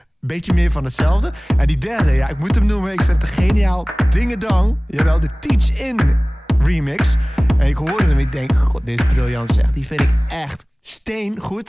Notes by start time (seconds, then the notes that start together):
0.50 kick
1.00 kick, clap
1.50 kick
2.00 kick, clap
2.50 kick
2.99 kick, clap
3.38 kick
3.50 kick
3.88 clap
4.00 kick, clap
4.50 kick
5.00 kick, clap
5.50 kick
6.00 kick, clap
6.50 kick
7.00 kick, clap
7.38 kick
7.50 kick
7.88 clap
8.00 kick, clap
8.50 kick
9.00 kick, clap
9.50 kick
10.00 kick, clap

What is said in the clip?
Beetje meer van hetzelfde. En die derde, ja, ik moet hem noemen. Ik vind het geniaal. Dingedang. Jawel, de Teach In remix. En ik hoorde hem, ik denk, god, dit is briljant zeg. Die vind ik echt steengoed.